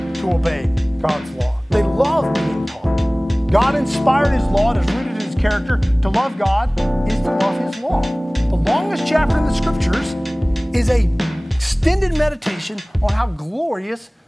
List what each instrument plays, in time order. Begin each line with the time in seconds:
Already playing: tine electric piano D2 F3 A3 C4 E4
0.15 closed hi-hat
0.31 kick
0.45 closed hi-hat
0.64 kick
0.77 kick, closed hi-hat
1.09 snare, closed hi-hat
1.40 kick, closed hi-hat
1.70 tine electric piano D2 F3 A3 C4 E4, kick, closed hi-hat
2.05 closed hi-hat
2.21 tine electric piano D2 F3 A3 C4 E4
2.35 snare, closed hi-hat
2.67 closed hi-hat
2.84 tine electric piano D2 F3 A3 C4 E4, kick
2.98 kick, closed hi-hat
3.30 kick, closed hi-hat
3.49 kick
3.60 tine electric piano D2 F3 A3 C4 E4, snare, closed hi-hat
3.92 tine electric piano D2 F3 A3 C4 E4, closed hi-hat
4.21 sub bass D1, tine electric piano F3 A#3 C4 D4, kick, closed hi-hat
4.57 closed hi-hat
4.75 kick
4.88 snare, closed hi-hat
5.20 closed hi-hat
5.37 sub bass F1, kick
5.51 closed hi-hat
5.70 kick
5.82 sub bass A1, kick, closed hi-hat
6.14 snare, closed hi-hat
6.46 kick, closed hi-hat
6.65 sub bass E1
6.76 sub bass D1, tine electric piano F3 A#3 C4 D4, closed hi-hat
7.10 closed hi-hat
7.24 tine electric piano F3 A#3 C4 D4
7.40 snare, closed hi-hat
7.73 closed hi-hat
7.89 sub bass F1, tine electric piano F3 A#3 C4 D4
8.03 closed hi-hat
8.35 sub bass A1, closed hi-hat
8.65 tine electric piano F3 A#3 C4 D4, snare, closed hi-hat
8.98 tine electric piano F3 A#3 C4 D4, closed hi-hat
9.18 sub bass E1
9.27 sub bass D1, tine electric piano D2 F3 A3 C4 E4, kick, closed hi-hat
9.63 closed hi-hat
9.80 kick
9.93 snare, closed hi-hat
10.25 closed hi-hat
10.42 sub bass F1, kick
10.56 closed hi-hat
10.75 kick
10.88 sub bass A1, kick, closed hi-hat
11.20 snare, closed hi-hat
11.51 kick, closed hi-hat
11.71 sub bass E1
11.83 sub bass D1, kick, closed hi-hat
12.15 closed hi-hat
12.46 snare, closed hi-hat
12.78 closed hi-hat
12.95 sub bass F1, kick
13.09 kick, closed hi-hat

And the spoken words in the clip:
to obey God's law. They love being taught. God inspired His law, it is rooted in His character. To love God is to love His law. The longest chapter in the Scriptures is a extended meditation on how glorious